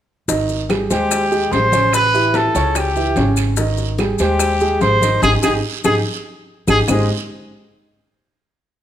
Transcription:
0.28 G#1 D#3 D#4 D#5, high bongo, high conga, long guiro, maracas
0.49 high bongo, high conga, maracas
0.69 G3 G4 G#4, high bongo, high conga, short guiro, claves, maracas
0.90 D#2 G#3 G4 C5, short guiro, maracas
1.11 high bongo, high conga, long guiro, claves, maracas
1.31 G#3 G4 G#4, high bongo, high conga, maracas
1.52 A1 C5, high bongo, low bongo, high conga, short guiro, maracas
1.72 C#3 C#4 C#5, high bongo, high conga, short guiro, maracas
1.93 B4, high bongo, high conga, long guiro, claves, maracas
2.14 E3 E4 G4, high bongo, high conga, maracas
2.34 A4, high bongo, high conga, short guiro, maracas
2.54 C#2 C#3 C#4 C#5, high conga, short guiro, maracas
2.75 G4, high bongo, high conga, long guiro, claves, maracas
2.95 E3 E4 G4, high bongo, high conga, maracas
3.16 G#1 C#3 C#4 C#5, high bongo, low bongo, high conga, short guiro, maracas
3.36 high bongo, short guiro, claves, maracas
3.57 D#3 D#4 D#5, high bongo, high conga, long guiro, maracas
3.78 high bongo, high conga, maracas
3.98 G3 G4 G#4, high bongo, high conga, short guiro, claves, maracas
4.19 D#2 G#3 G4 C5, short guiro, maracas
4.39 high bongo, high conga, long guiro, claves, maracas
4.60 G#3 G4 G#4, high bongo, high conga, maracas
4.81 G#1 C5, high bongo, low bongo, high conga, short guiro, maracas
5.01 D#3 D#4 D#5, high bongo, high conga, short guiro, maracas
5.22 G#1 D#4 G4 G#4, low bongo, high conga, long guiro, claves, maracas
5.43 G#1 D#4 G4 G#4, low bongo, high conga, long guiro, claves, maracas
5.84 G#1 D#4 G4 G#4, low bongo, high conga, long guiro, claves, maracas
6.67 G#1 D#4 G4 G#4, low bongo, high conga, long guiro, claves, maracas
6.88 G#1 G#3 D#4 G4 G#4 C5 D#5, low bongo, low conga, long guiro, claves, maracas

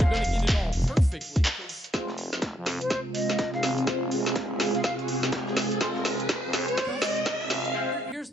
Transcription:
0.00 F1 G#3 C4 F4 C5 F5, kick, closed hi-hat, shaker
0.15 clap
0.24 F1, open hi-hat, shaker
0.39 closed hi-hat
0.48 D#1, kick, clap, open hi-hat
0.73 F1, open hi-hat, shaker
0.88 snare, closed hi-hat
0.97 kick, closed hi-hat, shaker
1.12 closed hi-hat
1.21 open hi-hat, shaker
1.36 kick, closed hi-hat
1.45 snare, clap, closed hi-hat, shaker
1.60 snare
1.69 open hi-hat, shaker
1.84 closed hi-hat
1.94 F1 C3 G#3 C4 F4 C5, kick, snare, closed hi-hat, riser, shaker
2.08 snare
2.18 open hi-hat, shaker
2.25 G#4
2.30 F1 G#5, snare, closed hi-hat
2.42 kick, snare, closed hi-hat, shaker
2.50 F5
2.57 F2
2.66 snare, open hi-hat, shaker
2.81 C5, closed hi-hat
2.90 kick, snare, closed hi-hat, shaker
3.15 D#5, open hi-hat
3.30 snare, closed hi-hat
3.39 kick, snare, closed hi-hat, shaker
3.54 G#1 F5, snare
3.63 snare, open hi-hat, shaker
3.78 closed hi-hat
3.87 F1 G#3 C4 F4 C5, kick, snare, closed hi-hat, shaker
4.11 F1, open hi-hat, shaker
4.26 snare, closed hi-hat
4.36 D#1, kick, snare, closed hi-hat, shaker
4.60 F1, snare, open hi-hat, shaker
4.75 F5, snare, closed hi-hat
4.84 F5, kick, snare, closed hi-hat, shaker
4.99 closed hi-hat
5.08 open hi-hat, shaker
5.23 F1, snare, closed hi-hat
5.32 kick, snare, closed hi-hat, shaker
5.47 snare
5.57 snare, open hi-hat, shaker
5.71 F1, closed hi-hat
5.81 F1 G#3 C4 F4 C5, kick, snare, closed hi-hat, shaker
5.96 snare
6.05 snare, open hi-hat, shaker
6.20 F1, closed hi-hat
6.29 kick, snare, closed hi-hat, shaker
6.44 F2
6.53 snare, open hi-hat, shaker
6.68 C5, closed hi-hat
6.78 kick, snare, closed hi-hat, shaker
7.02 D#5, snare, open hi-hat
7.17 closed hi-hat
7.26 kick, snare, closed hi-hat, shaker
7.41 G#1, snare
7.50 snare, open hi-hat, shaker
7.65 closed hi-hat
7.74 G#3 C4 F4 C5

